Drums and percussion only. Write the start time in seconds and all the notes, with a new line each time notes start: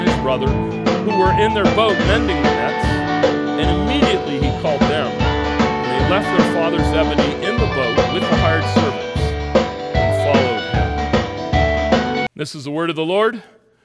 0.07 snare, closed hi-hat
0.31 closed hi-hat
0.46 kick, closed hi-hat
0.70 closed hi-hat
0.86 snare, closed hi-hat
1.10 closed hi-hat
1.25 kick, closed hi-hat
1.49 closed hi-hat
1.65 kick, snare, closed hi-hat
1.88 snare
1.99 snare
2.04 kick, crash
2.28 ride
2.44 snare, ride
2.68 ride
2.83 kick, snare, ride
3.07 ride
3.23 snare, ride
3.47 ride
3.62 kick, snare, ride
3.87 snare, ride
4.02 snare, ride
4.26 ride
4.41 kick, ride
4.66 snare, ride
4.81 kick, snare, ride
5.04 ride
5.20 kick, ride
5.44 snare, ride
5.59 snare, ride
5.83 ride
5.99 kick, snare, ride
6.23 ride
6.38 snare, ride
6.62 ride
6.78 kick, ride
7.02 snare, ride
7.18 snare, ride
7.42 ride
7.58 kick, ride
7.82 ride
7.97 kick, snare, ride
8.21 snare
8.32 snare
8.37 kick, ride, splash
8.61 snare, ride
8.76 snare, ride
9.00 ride
9.15 kick, ride
9.40 ride
9.55 snare, ride
9.79 ride
9.94 kick, snare, ride
10.19 ride
10.34 snare, ride
10.58 ride
10.74 kick, snare, ride
10.97 snare, ride
11.13 kick, snare, ride
11.37 ride
11.53 kick, ride
11.77 snare, ride
11.92 snare, ride
12.16 ride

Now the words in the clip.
his brother, who were in their boat mending the nets. And immediately he called them. And they left their father Zebedee in the boat with the hired servants and followed him. This is the word of the Lord.